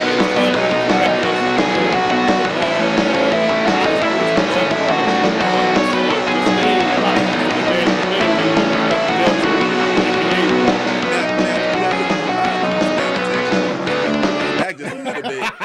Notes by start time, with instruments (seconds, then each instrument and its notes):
0.01 picked electric bass B1, distorted electric guitar B2 F#3 B3, lead electric guitar B3 B4
0.19 picked electric bass B1, distorted electric guitar B2 F#3 B3, snare, open hi-hat
0.37 picked electric bass B1, distorted electric guitar B2 F#3 B3, kick
0.54 picked electric bass B1, distorted electric guitar B2 F#3 B3, lead electric guitar D#4 D#5, kick, open hi-hat
0.71 picked electric bass B1, distorted electric guitar B2 F#3 B3, kick
0.89 picked electric bass B1, distorted electric guitar B2 F#3 B3, lead electric guitar F#4 F#5, snare, open hi-hat
1.06 distorted electric guitar B2 F#3 B3, lead electric guitar D#4 D#5, kick
1.22 picked electric bass B1, distorted electric guitar B2 F#3 B3, lead electric guitar F#4 F#5, kick, open hi-hat
1.41 picked electric bass B1, distorted electric guitar B2 F#3 B3
1.57 picked electric bass B1, distorted electric guitar B2 F#3 B3, lead electric guitar G#4 G#5, snare, open hi-hat
1.75 picked electric bass A1, distorted electric guitar B2 F#3 B3, kick
1.92 picked electric bass B1, distorted electric guitar B2 F#3 B3, lead electric guitar F#4 F#5, kick, open hi-hat
2.10 picked electric bass B1, distorted electric guitar B2 F#3 B3, lead electric guitar F#4 F#5, kick
2.26 picked electric bass B1, distorted electric guitar B2 F#3 B3, snare, open hi-hat
2.44 picked electric bass G#1, distorted electric guitar B2 F#3 B3, kick
2.62 picked electric bass A1, distorted electric guitar A2 E3 A3, lead electric guitar E4 E5, kick, open hi-hat
2.79 picked electric bass A1, distorted electric guitar A2 E3 A3, lead electric guitar C#4 C#5
2.97 picked electric bass A1, distorted electric guitar A2 E3 A3, snare, open hi-hat
3.14 picked electric bass A1, distorted electric guitar A2 E3 A3, kick
3.31 picked electric bass A1, distorted electric guitar A2 E3 A3, lead electric guitar E4 E5, kick, open hi-hat
3.49 picked electric bass A1, distorted electric guitar A2 E3 A3, kick
3.66 picked electric bass A1, distorted electric guitar A2 E3 A3, lead electric guitar F#4 F#5, snare, open hi-hat
3.84 distorted electric guitar A2 E3 A3, lead electric guitar D#4 D#5, kick
4.00 picked electric bass A1, distorted electric guitar A2 E3 A3, lead electric guitar E4 E5, kick, open hi-hat
4.18 picked electric bass A1, distorted electric guitar A2 E3 A3
4.35 picked electric bass A1, distorted electric guitar A2 E3 A3, lead electric guitar C#4 C#5, snare, open hi-hat
4.53 picked electric bass F#1, distorted electric guitar A2 E3 A3, kick
4.70 picked electric bass A1, distorted electric guitar A2 E3 A3, lead electric guitar E4 E5, kick, open hi-hat
4.88 picked electric bass A1, distorted electric guitar A2 E3 A3, lead electric guitar F#4 F#5, kick
5.05 picked electric bass A1, distorted electric guitar A2 E3 A3, snare
5.23 picked electric bass A1, distorted electric guitar A2 E3 A3, snare
5.41 picked electric bass B1, distorted electric guitar B2 F#3 B3, lead electric guitar F#4 F#5, kick, crash
5.58 picked electric bass B1, distorted electric guitar B2 F#3 B3
5.75 picked electric bass B1, distorted electric guitar B2 F#3 B3, lead electric guitar C#5 C#6, snare, open hi-hat
5.93 picked electric bass B1, distorted electric guitar B2 F#3 B3, lead electric guitar B4 B5, kick
6.09 picked electric bass B1, distorted electric guitar B2 F#3 B3, lead electric guitar A4 A5, kick, open hi-hat
6.27 picked electric bass B1, distorted electric guitar B2 F#3 B3, lead electric guitar G#4 G#5, kick
6.45 picked electric bass B1, distorted electric guitar B2 F#3 B3, snare, open hi-hat
6.63 distorted electric guitar B2 F#3 B3, lead electric guitar F#4 F#5, kick
6.79 picked electric bass B1, distorted electric guitar B2 F#3 B3, lead electric guitar F#4 F#5, kick, open hi-hat
6.91 lead electric guitar C#5
6.97 picked electric bass B1, distorted electric guitar B2 F#3 B3, lead electric guitar D#4 D#5
7.15 picked electric bass B1, distorted electric guitar B2 F#3 B3, snare, open hi-hat
7.33 picked electric bass A1, distorted electric guitar B2 F#3 B3, kick
7.50 picked electric bass B1, distorted electric guitar B2 F#3 B3, kick, open hi-hat
7.68 picked electric bass B1, distorted electric guitar B2 F#3 B3, kick
7.85 picked electric bass B1, distorted electric guitar B2 F#3 B3, snare, open hi-hat
8.03 picked electric bass B1, distorted electric guitar B2 F#3 B3, kick
8.20 picked electric bass A1, distorted electric guitar A2 E3 A3, lead electric guitar E4 E5, kick, open hi-hat
8.38 picked electric bass A1, distorted electric guitar A2 E3 A3, lead electric guitar C#4 C#5
8.55 picked electric bass A1, distorted electric guitar A2 E3 A3, snare, open hi-hat
8.73 picked electric bass A1, distorted electric guitar A2 E3 A3, kick
8.90 picked electric bass A1, distorted electric guitar A2 E3 A3, lead electric guitar E4 E5, kick, open hi-hat
9.08 picked electric bass A1, distorted electric guitar A2 E3 A3, lead electric guitar F#4 F#5, kick
9.25 picked electric bass C#2, distorted electric guitar A2 E3 A3, lead electric guitar G#4 G#5, snare, open hi-hat
9.42 distorted electric guitar A2 E3 A3, lead electric guitar F#4 F#5, kick
9.61 picked electric bass B1, distorted electric guitar B2 F#3 B3, kick, open hi-hat
9.78 picked electric bass B1, distorted electric guitar B2 F#3 B3
9.95 picked electric bass B1, distorted electric guitar B2 F#3 B3, snare, open hi-hat
10.14 picked electric bass A1, distorted electric guitar B2 F#3 B3, kick
10.31 picked electric bass B1, distorted electric guitar B2 F#3 B3, kick, open hi-hat
10.49 picked electric bass B1, distorted electric guitar B2 F#3 B3, kick
10.67 picked electric bass B1, distorted electric guitar B2 F#3 B3, snare, open hi-hat
10.85 picked electric bass B1, distorted electric guitar B2 F#3 B3, snare
11.02 picked electric bass B1, distorted electric guitar B2 F#3 B3, lead electric guitar B3 B4, kick, open hi-hat
11.20 picked electric bass B1, distorted electric guitar B2 F#3, lead electric guitar D#4 D#5
11.29 kick
11.37 picked electric bass B1, distorted electric guitar B2 F#3, snare, open hi-hat
11.56 picked electric bass B1, distorted electric guitar B2 F#3 B3, lead electric guitar D#4 D#5, kick
11.73 picked electric bass B1, distorted electric guitar B2 F#3, lead electric guitar F#4 F#5, kick, open hi-hat
11.91 picked electric bass F#2, distorted electric guitar B2 F#3 B3, lead electric guitar G#4 G#5, kick
12.09 picked electric bass E2, distorted electric guitar B2 F#3, snare, open hi-hat
12.27 picked electric bass B1, distorted electric guitar B2 F#3, lead electric guitar F#4 F#5
12.44 picked electric bass B1, distorted electric guitar B2 F#3 B3, lead electric guitar F#4 F#5, kick, open hi-hat
12.62 picked electric bass B1, distorted electric guitar B2 F#3, lead electric guitar D#4 D#5
12.71 kick
12.79 picked electric bass E2, distorted electric guitar B2 F#3, snare, open hi-hat
12.97 picked electric bass B1, distorted electric guitar B2 F#3 B3, lead electric guitar C#4 C#5, kick
13.15 picked electric bass B1, distorted electric guitar B2 F#3, lead electric guitar B3 B4, kick, open hi-hat
13.33 picked electric bass B1, distorted electric guitar B2 F#3 B3, kick
13.51 picked electric bass F#2, distorted electric guitar B2 F#3, snare, open hi-hat
13.69 picked electric bass C#2, distorted electric guitar B2 F#3
13.86 picked electric bass D2, distorted electric guitar D3 A3 D4, lead electric guitar B3 B4, kick, open hi-hat
14.05 picked electric bass D2, distorted electric guitar D3 A3, lead electric guitar D4 D5
14.14 kick
14.22 picked electric bass D2, distorted electric guitar D3 A3, snare, open hi-hat
14.40 picked electric bass D2, distorted electric guitar D3 A3 D4, lead electric guitar D4 D5, kick
14.58 picked electric bass D2, distorted electric guitar D3 A3, lead electric guitar F#4, kick, open hi-hat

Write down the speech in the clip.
Hey, just Yeah, call that's in and correct Right. us, but I then know. Put all all. No, I didn't know which one she was. All death all, threats. all disdain Right. to the man in the middle here if he got the Delta or the, or the AKAs wrong. Now, now, if you guys are on live and you was paying attention, if you just ro- rewind back just a little bit,